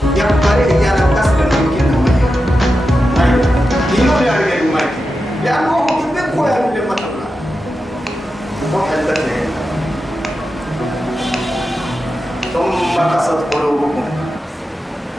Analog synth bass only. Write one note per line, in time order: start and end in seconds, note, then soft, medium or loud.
0.30 0.38 C#3 medium
0.43 0.60 C#2 loud
0.70 0.87 D#2 medium
0.98 1.14 C#3 loud
1.39 1.47 C#2 medium
1.52 1.61 C#3 loud
1.80 1.88 C#2 loud
1.93 2.02 A#1 medium
2.07 2.23 B1 loud
2.48 2.56 B2 medium
2.61 2.78 B1 loud
2.89 3.05 B1 medium
3.16 3.33 B2 loud
3.57 3.65 B1 medium
3.98 4.14 C2 loud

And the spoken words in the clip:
يكبره يا نكسر انه يمكنها ميا. ميا. يجون يا رجال ما يمكن لأنه هو كذب كويا من لما تبلا وحلتين ثم قصد قلوبكم.